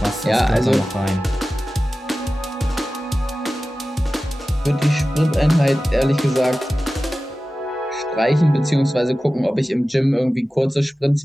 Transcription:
Already playing: F#4 B4 G#5 A5 E6
0.05 snare, closed hi-hat, ride
0.22 closed hi-hat, ride
0.39 kick, closed hi-hat, ride
0.56 closed hi-hat, ride
0.73 snare, closed hi-hat, ride
0.82 snare
0.90 closed hi-hat, ride
1.07 snare, closed hi-hat, ride
1.25 kick, snare, closed hi-hat, ride
1.33 snare
1.41 snare, closed hi-hat, ride
1.50 kick, ride
1.58 closed hi-hat, ride
1.67 snare
1.75 B3 C#5 D#6, kick, closed hi-hat, ride
1.93 closed hi-hat, ride
2.10 snare, closed hi-hat, ride
2.27 kick, closed hi-hat, ride
2.44 closed hi-hat, ride
2.52 ride
2.61 kick, snare, closed hi-hat, ride
2.69 snare
2.78 snare, closed hi-hat, ride
2.95 closed hi-hat, ride
3.12 kick, closed hi-hat, ride
3.29 closed hi-hat, ride
3.46 snare, closed hi-hat, ride
3.54 snare
3.63 closed hi-hat, ride
3.80 closed hi-hat, ride
3.97 kick, closed hi-hat, ride
4.05 snare
4.14 snare, closed hi-hat, ride
4.23 kick, ride
4.31 C#4 B4 E5 F#5 D#6, closed hi-hat, ride
4.40 snare
4.48 kick, closed hi-hat, ride
4.65 closed hi-hat, ride
4.82 snare, closed hi-hat, ride
4.99 kick, closed hi-hat, ride
5.16 closed hi-hat, ride
5.25 ride
5.33 kick, closed hi-hat, ride
5.51 snare, closed hi-hat, ride
5.68 snare, closed hi-hat, ride
5.85 kick, closed hi-hat, ride
6.02 closed hi-hat, ride
6.19 snare, closed hi-hat, ride
6.27 snare
6.36 snare, closed hi-hat, ride
6.44 snare, ride
6.53 snare, closed hi-hat, ride
6.61 snare, ride
6.70 kick, closed hi-hat, ride
6.78 snare
6.87 snare, closed hi-hat, ride
6.95 kick, snare, ride
7.04 snare, closed hi-hat, ride
7.12 snare, ride
7.21 F#4 A4 B4 E5 G#5

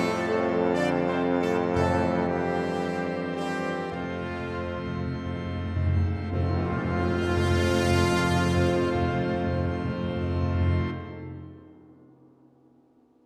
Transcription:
Already playing: F2 A2 F3 G3 A3 C4 A4
0.72 D3 D4 D5
1.06 C3 C4 C5
1.40 A2 A3 A4
1.74 F2 A2 E3 A3 A4 C5
2.28 G2 G3 G4
3.35 G2 G3 G4
3.91 F2 F3 A3 C4 F4
4.02 F2
4.10 F2
4.20 F2
4.30 F2
4.39 F2
4.49 F2
4.58 F2
4.67 F2
4.77 F2
4.86 F2
4.96 F2
5.06 F2
5.15 F2
5.25 F2
5.35 F2
5.46 F2
5.56 F2
5.66 F2
5.76 F2
5.86 F2
5.96 F2
6.06 F2
6.16 F2
6.31 F2 F3 A3 C4 F4 C5, tam-tam
6.39 F2
6.45 F2
6.52 F2
6.59 F2
6.65 F2
6.72 F2
6.78 F2
6.84 F2
6.91 F2
6.98 F2
7.04 F2
7.10 F2
7.17 F2
7.23 F2
7.30 F2
7.37 F2
7.43 F2
7.50 F2
7.57 F2
7.64 F2
7.70 F2
7.77 F2
7.84 F2
7.91 F2
7.97 F2
8.04 F2
8.11 F2
8.17 F2
8.24 F2
8.30 F2
8.37 F2
8.44 F2
8.50 F2
8.56 F2
8.63 F2
8.69 F2
8.76 F2
8.82 F2
8.88 F2
8.95 F2
9.02 F2
9.08 F2
9.14 F2
9.20 F2
9.26 F2
9.33 F2
9.39 F2
9.46 F2
9.52 F2
9.59 F2
9.65 F2
9.72 F2
9.78 F2
9.85 F2
9.91 F2
9.97 F2
10.04 F2
10.10 F2
10.16 F2
10.23 F2
10.30 F2
10.35 F2
10.42 F2
10.49 F2
10.55 F2
10.60 F2
10.67 F2
10.73 F2
10.80 F2
10.87 F2

